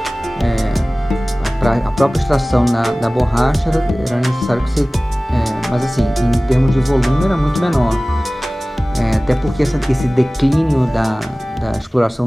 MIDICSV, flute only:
0, 0, Header, 1, 2, 480
1, 0, Start_track
1, 0, Tempo, 697674
1, 1480, Time_signature, 4, 2, 24, 8
1, 8131, End_track
2, 0, Start_track
2, 0, Title_t, "Flute"
2, 0, Program_c, 0, 73
2, 0, Note_on_c, 0, 81, 121
2, 281, Note_on_c, 0, 77, 99
2, 292, Note_off_c, 0, 81, 0
2, 519, Note_off_c, 0, 77, 0
2, 523, Note_on_c, 0, 77, 99
2, 974, Note_off_c, 0, 77, 0
2, 1000, Note_on_c, 0, 81, 99
2, 1452, Note_off_c, 0, 81, 0
2, 1484, Note_on_c, 0, 79, 104
2, 1962, Note_on_c, 0, 77, 89
2, 1972, Note_off_c, 0, 79, 0
2, 2084, Note_on_c, 0, 81, 83
2, 2095, Note_off_c, 0, 77, 0
2, 2322, Note_on_c, 0, 79, 77
2, 2332, Note_off_c, 0, 81, 0
2, 2441, Note_off_c, 0, 79, 0
2, 2444, Note_on_c, 0, 77, 95
2, 2681, Note_on_c, 0, 76, 89
2, 2692, Note_off_c, 0, 77, 0
2, 2920, Note_off_c, 0, 76, 0
2, 2923, Note_on_c, 0, 84, 96
2, 3195, Note_off_c, 0, 84, 0
2, 3399, Note_on_c, 0, 81, 100
2, 3881, Note_on_c, 0, 79, 83
2, 3891, Note_off_c, 0, 81, 0
2, 4115, Note_off_c, 0, 79, 0
2, 4119, Note_on_c, 0, 77, 95
2, 4572, Note_off_c, 0, 77, 0
2, 4841, Note_on_c, 0, 86, 114
2, 5315, Note_on_c, 0, 83, 114
2, 5326, Note_off_c, 0, 86, 0
2, 5796, Note_on_c, 0, 81, 94
2, 5806, Note_off_c, 0, 83, 0
2, 6035, Note_on_c, 0, 79, 99
2, 6046, Note_off_c, 0, 81, 0
2, 6517, Note_off_c, 0, 79, 0
2, 6762, Note_on_c, 0, 79, 95
2, 7242, Note_on_c, 0, 81, 102
2, 7252, Note_off_c, 0, 79, 0
2, 7718, Note_off_c, 0, 81, 0
2, 7722, Note_on_c, 0, 79, 108
2, 8131, Note_off_c, 0, 79, 0
2, 8131, End_track
0, 0, End_of_file